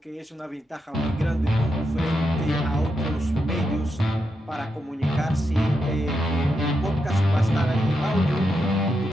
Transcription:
0.95 1.06 D2 loud
1.08 muted distorted electric guitar stroke medium
1.21 1.40 D2 medium
1.47 1.57 A2 loud
1.59 1.71 D2 medium
1.72 1.91 D2 medium
1.98 2.34 E2 medium
2.35 2.47 D2 medium
2.48 2.59 D3 medium
2.60 2.73 D2 medium
2.74 2.84 D2 medium
2.85 muted distorted electric guitar stroke medium
2.97 3.08 D2 loud
3.10 3.30 D2 medium
3.36 3.48 D2 medium
3.48 3.61 F#2 loud
3.61 3.82 D2 medium
4.00 4.12 A2 loud
5.03 5.15 D2 loud
5.17 muted distorted electric guitar stroke medium
5.30 5.50 D2 medium
5.56 5.67 A2 loud
5.69 5.81 D2 medium
5.82 6.01 D2 medium
6.07 6.44 E2 loud
6.45 6.57 D2 medium
6.59 6.70 D3 medium
6.73 6.84 D2 medium
6.85 6.96 D2 medium
6.97 muted distorted electric guitar stroke medium
7.10 7.34 G2 loud
7.36 7.47 A2 loud
7.49 7.60 D2 loud
7.62 7.72 B2 loud
7.74 7.85 A2 loud
7.86 8.10 D2 loud
8.13 8.24 F#2 loud
8.24 8.36 D2 loud
8.38 8.49 F#2 loud
8.51 8.62 E2 loud
8.64 8.88 G2 medium
8.89 9.12 B2 loud

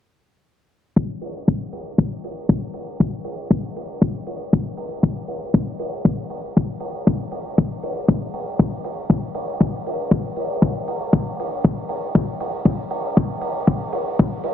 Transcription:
0.96 kick loud
1.21 open hi-hat medium
1.48 kick medium
1.73 open hi-hat medium
1.98 kick loud
2.24 open hi-hat loud
2.49 kick medium
2.74 open hi-hat medium
3.00 kick loud
3.25 open hi-hat loud
3.50 kick loud
3.76 open hi-hat medium
4.02 kick loud
4.27 open hi-hat medium
4.53 kick medium
4.77 open hi-hat medium
5.03 kick medium
5.28 open hi-hat loud
5.54 kick medium
5.79 open hi-hat loud
6.05 kick loud
6.30 open hi-hat medium
6.57 kick medium
6.80 open hi-hat medium
7.07 kick loud
7.32 open hi-hat loud
7.58 kick loud
7.83 open hi-hat loud
8.08 kick loud
8.34 open hi-hat loud
8.59 kick medium
8.85 open hi-hat medium
9.10 kick loud
9.35 open hi-hat loud
9.61 kick loud
9.87 open hi-hat medium
10.11 kick loud
10.36 open hi-hat medium
10.62 kick medium
10.88 open hi-hat medium
11.13 kick medium
11.40 open hi-hat medium
11.64 kick loud
11.89 open hi-hat medium
12.15 kick loud
12.41 open hi-hat loud
12.65 kick medium
12.91 open hi-hat medium
13.17 kick medium
13.41 open hi-hat medium
13.67 kick medium
13.93 open hi-hat medium
14.19 kick medium
14.44 open hi-hat loud

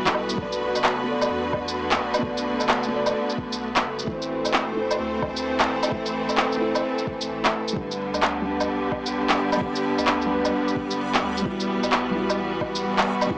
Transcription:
0.00 0.14 E1 loud
0.00 0.38 E3 medium
0.00 0.05 G3 medium
0.00 0.38 G3 medium
0.00 4.07 B3 medium
0.00 0.07 E4 medium
0.00 0.40 F#4 loud
0.00 5.49 F#4 medium
0.00 4.07 B4 medium
0.05 0.35 G3 medium
0.05 0.36 E4 medium
0.05 kick medium
0.05 clap loud
0.05 shaker soft
0.09 0.36 A4 medium
0.14 0.36 B1 loud
0.14 low woodblock medium
0.29 shaker medium
0.34 0.74 B1 loud
0.34 4.07 D3 medium
0.34 1.02 B3 medium
0.34 1.05 A4 medium
0.34 kick loud
0.42 1.07 D5 medium
0.52 7.77 A3 medium
0.52 shaker soft
0.75 1.29 F#1 loud
0.75 low woodblock soft
0.75 shaker medium
0.84 clap loud
1.04 2.17 B3 medium
1.04 2.21 A4 medium
1.11 2.23 D5 medium
1.22 low woodblock medium
1.22 shaker medium
1.30 1.99 E2 medium
1.53 kick loud
1.53 low woodblock soft
1.68 shaker medium
1.91 clap loud
1.91 shaker soft
2.00 2.13 B1 medium
2.14 low woodblock medium
2.14 shaker medium
2.18 2.87 B3 medium
2.23 2.58 B1 loud
2.23 2.90 A4 medium
2.23 kick loud
2.27 2.92 D5 loud
2.37 shaker soft
2.60 3.14 F#1 loud
2.60 low woodblock soft
2.60 shaker medium
2.69 clap loud
2.83 shaker soft
2.88 4.03 B3 medium
2.88 4.05 A4 medium
2.96 4.07 D5 loud
3.06 low woodblock medium
3.06 shaker medium
3.30 shaker soft
3.38 kick loud
3.53 3.83 B1 loud
3.53 shaker medium
3.76 clap loud
3.76 shaker soft
3.84 4.06 F#1 loud
3.99 shaker medium
4.04 4.43 A1 loud
4.04 7.77 E3 medium
4.04 4.71 A3 medium
4.04 4.75 E4 medium
4.04 kick loud
4.12 7.77 C4 medium
4.12 4.77 C5 medium
4.22 shaker soft
4.34 7.76 C5 medium
4.45 4.98 E1 loud
4.45 8.95 A4 medium
4.45 low woodblock soft
4.45 shaker medium
4.54 clap loud
4.72 5.86 A3 medium
4.76 5.90 E4 medium
4.76 5.92 C5 medium
4.91 low woodblock medium
4.91 shaker medium
5.00 5.68 D2 medium
5.22 kick loud
5.22 low woodblock soft
5.37 shaker medium
5.60 clap loud
5.60 shaker soft
5.69 5.82 A1 medium
5.83 low woodblock medium
5.83 shaker medium
5.88 6.28 A1 loud
5.88 6.56 A3 medium
5.88 6.59 E4 medium
5.88 kick loud
5.96 6.61 C5 medium
6.06 shaker soft
6.29 6.83 E1 loud
6.29 low woodblock soft
6.29 shaker medium
6.37 clap loud
6.52 shaker soft
6.57 7.40 A3 medium
6.61 7.42 E4 medium
6.61 7.44 C5 loud
6.75 low woodblock medium
6.75 shaker medium
6.98 shaker soft
7.07 kick loud
7.21 7.29 A1 medium
7.21 shaker medium
7.30 7.52 A1 loud
7.43 7.73 A3 medium
7.43 7.75 E4 medium
7.43 clap loud
7.43 shaker soft
7.47 7.75 E5 medium
7.53 7.75 E1 medium
7.68 shaker medium
7.73 8.12 G1 loud
7.73 8.40 G3 medium
7.73 13.38 B5 medium
7.73 kick loud
7.77 11.46 D3 loud
7.77 8.44 D4 medium
7.77 8.46 B4 medium
7.89 13.38 B3 medium
7.89 shaker soft
7.94 13.38 G3 medium
8.06 11.45 G4 medium
8.14 8.68 D2 loud
8.14 low woodblock soft
8.14 shaker medium
8.22 clap loud
8.42 9.55 G3 medium
8.42 13.38 B4 medium
8.46 9.59 D4 medium
8.50 9.61 B4 medium
8.61 low woodblock medium
8.61 shaker medium
8.69 9.37 B1 medium
8.92 kick loud
8.92 low woodblock soft
9.06 shaker medium
9.29 clap loud
9.29 shaker soft
9.38 9.51 G1 medium
9.53 low woodblock medium
9.53 shaker medium
9.57 10.25 G3 medium
9.61 9.97 G1 loud
9.61 10.28 D4 medium
9.61 kick loud
9.65 10.30 B4 loud
9.76 shaker soft
9.98 10.52 D2 loud
9.98 low woodblock soft
9.98 shaker medium
10.07 clap loud
10.21 shaker soft
10.26 11.40 G3 loud
10.30 11.44 D4 medium
10.30 11.45 B4 loud
10.45 low woodblock medium
10.45 shaker medium
10.68 shaker soft
10.76 kick loud
10.91 11.21 G1 loud
10.91 shaker medium
11.14 clap loud
11.14 shaker soft
11.22 11.44 D2 loud
11.37 shaker medium
11.42 11.81 E1 loud
11.42 12.09 G3 medium
11.42 12.13 E4 medium
11.42 kick loud
11.46 13.38 E3 medium
11.46 12.15 F#4 medium
11.60 shaker soft
11.83 12.37 B1 loud
11.83 13.38 F#4 medium
11.83 low woodblock soft
11.83 shaker medium
11.92 clap loud
12.11 13.25 G3 medium
12.11 13.28 E4 medium
12.19 13.30 F#4 loud
12.30 low woodblock medium
12.30 shaker medium
12.38 13.06 A1 loud
12.61 kick loud
12.61 low woodblock soft
12.75 shaker medium
12.98 clap loud
12.98 shaker soft
13.07 13.21 E1 medium
13.22 low woodblock medium
13.22 shaker medium
13.26 13.38 G3 medium
13.30 13.38 E1 loud
13.30 13.38 E4 medium
13.30 kick loud
13.34 13.38 F#4 loud

